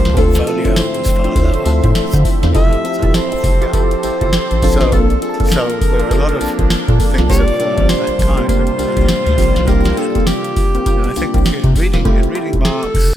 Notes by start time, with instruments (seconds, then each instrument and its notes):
Already playing: analog synth pad A#2 C3 F3 G3 D4, fm electric piano A#3 D4 F4 G4, alto saxophone C5
0.05 analog synth bass C#2, snare, closed hi-hat
0.17 analog synth bass D2, analog synth pad D3 A3 C4 E5, fm electric piano C4 E4 F4 A4, analog polysynth D4 E4 F4 C5, alto saxophone A4, kick, closed hi-hat, tambourine
0.35 snare, closed hi-hat
0.46 fm electric piano C4 E4 F4 A4, alto saxophone A4, closed hi-hat
0.64 analog synth bass D2, analog polysynth D4 E4 F4 C5, kick, closed hi-hat
0.76 alto saxophone C5, snare, closed hi-hat, tambourine
0.94 closed hi-hat
1.06 kick, open hi-hat, tambourine
1.24 analog polysynth D4 E4 F4 C5, closed hi-hat
1.35 analog synth bass D2, analog polysynth D4 E4 F4 C5, kick, closed hi-hat, tambourine
1.54 closed hi-hat
1.65 analog synth bass D2, fm electric piano C4 E4 F4 A4, closed hi-hat, tambourine
1.83 analog synth bass A2, analog polysynth D4 E4 F4 C5, kick, closed hi-hat
1.95 snare, closed hi-hat, tambourine
2.13 analog synth bass D3, analog polysynth D4 E4 F4 C5, kick, closed hi-hat
2.25 kick, open hi-hat, tambourine
2.43 analog synth bass E2, analog polysynth D4 E4 F4 C5, snare, closed hi-hat
2.54 analog synth bass F1, analog synth pad F3 C4 G4 A4, fm electric piano C4 E4 G4 A4, analog polysynth E4 F4 G4 A4, alto saxophone E5, kick, closed hi-hat, tambourine
2.73 closed hi-hat
2.84 fm electric piano C4 E4 G4 A4, closed hi-hat
3.02 analog synth bass E1, analog polysynth E4 F4 G4 A4, kick, closed hi-hat
3.14 alto saxophone C5, snare, closed hi-hat, tambourine
3.32 analog synth bass F1, closed hi-hat
3.44 analog synth bass F1, kick, open hi-hat, tambourine
3.61 analog polysynth E4 F4 G4 A4, closed hi-hat
3.73 analog polysynth E4 F4 G4 A4, alto saxophone C5, kick, closed hi-hat, tambourine
3.91 closed hi-hat
4.03 analog synth bass G1, fm electric piano C4 E4 G4 A4, closed hi-hat, tambourine
4.21 analog synth bass G1, analog polysynth E4 F4 G4 A4, kick, closed hi-hat
4.33 snare, closed hi-hat, tambourine
4.51 analog synth bass A1, closed hi-hat
4.62 analog synth bass A#1, analog synth pad F3 A#3 D4, analog polysynth A#3 D4 F4 A4, fm electric piano C4 D4 F4 A4, kick, open hi-hat, tambourine
4.81 analog synth bass A1, snare, closed hi-hat
4.92 analog synth bass A#1, analog polysynth A#3 D4 F4 A4, alto saxophone A4, kick, closed hi-hat, tambourine
5.10 closed hi-hat
5.22 fm electric piano C4 D4 F4 G#4, alto saxophone A4, closed hi-hat
5.29 fm electric piano A5
5.40 analog synth bass A#1, analog polysynth A#3 D4 F4 A4, kick, closed hi-hat
5.52 alto saxophone A#4, snare, closed hi-hat, tambourine
5.70 closed hi-hat
5.81 kick, open hi-hat, tambourine
5.99 analog polysynth A#3 D4 F4 A4, closed hi-hat
6.11 analog polysynth A#3 D4 F4 A4, kick, closed hi-hat, tambourine
6.29 closed hi-hat
6.40 analog synth bass A#1, fm electric piano C4 D4 F4 A5, closed hi-hat, tambourine
6.59 analog synth bass A#1, analog polysynth A#3 D4 F4 A4, kick, closed hi-hat
6.70 snare, closed hi-hat, tambourine
6.88 analog synth bass A#2, analog polysynth A#3 D4 F4 A4, kick, closed hi-hat
7.00 kick, open hi-hat, tambourine
7.18 analog synth bass B1, analog polysynth A#3 D4 F4 A4, snare, closed hi-hat
7.29 analog synth bass C2, analog synth pad C3 G3 F4, analog polysynth A#3 C4 F4 G4, fm electric piano A#3 D4 F4 G4, alto saxophone D5, kick, closed hi-hat, tambourine
7.48 closed hi-hat
7.59 fm electric piano A#3 D4 F4 G4, closed hi-hat
7.77 analog synth bass A1, analog polysynth A#3 C4 F4 G4, kick, closed hi-hat
7.89 alto saxophone C5, snare, closed hi-hat, tambourine
8.07 analog synth bass A#1, closed hi-hat
8.19 analog synth bass A#1, kick, open hi-hat, tambourine
8.37 analog polysynth A#3 C4 F4 G4, closed hi-hat
8.48 analog polysynth A#3 C4 F4 G4, alto saxophone C5, kick, closed hi-hat, tambourine
8.67 closed hi-hat
8.78 analog synth bass C2, fm electric piano A#3 D4 F4 G4, closed hi-hat, tambourine
8.96 analog synth bass C2, analog polysynth A#3 C4 F4 G4, kick, closed hi-hat
9.08 snare, closed hi-hat, tambourine
9.26 analog synth bass D2, closed hi-hat
9.37 analog synth bass A#1, analog polysynth A#3 C4 F4 G4, kick, open hi-hat, tambourine
9.56 analog synth bass B1, snare, closed hi-hat
9.67 analog synth bass C2, analog polysynth A#3 C4 F4 G4, fm electric piano A#3 D4 F4 G4, alto saxophone A#4, kick, closed hi-hat, tambourine
9.85 snare, closed hi-hat
9.97 fm electric piano A#3 D4 F4 G4, alto saxophone A4, closed hi-hat
10.15 analog synth bass C2, analog polysynth A#3 C4 F4 G4, kick, closed hi-hat
10.27 alto saxophone G4, snare, closed hi-hat, tambourine
10.44 closed hi-hat
10.56 kick, open hi-hat, tambourine
10.75 analog polysynth A#3 C4 F4 G4, closed hi-hat
10.86 analog polysynth A#3 C4 F4 G4, kick, closed hi-hat, tambourine
11.04 closed hi-hat
11.16 analog synth bass C2, fm electric piano A#3 D4 F4 G4, closed hi-hat, tambourine
11.34 analog synth bass C2, analog polysynth A#3 C4 F4 G4, kick, closed hi-hat
11.46 snare, closed hi-hat, tambourine
11.64 analog synth bass C3, kick, closed hi-hat
11.75 kick, open hi-hat, tambourine
11.93 analog synth bass E1, analog polysynth A#3 C4 F4 G4, snare, closed hi-hat
12.05 analog synth bass F1, analog polysynth A3 E4 F4 G4, fm electric piano A3 C4 E4 G4, kick, closed hi-hat
12.23 closed hi-hat
12.35 analog polysynth A3 E4 F4 G4, closed hi-hat
12.53 analog synth bass E1, kick, closed hi-hat
12.65 alto saxophone A4, snare, closed hi-hat
12.83 analog synth bass F1, closed hi-hat
12.94 analog synth bass F1, kick, open hi-hat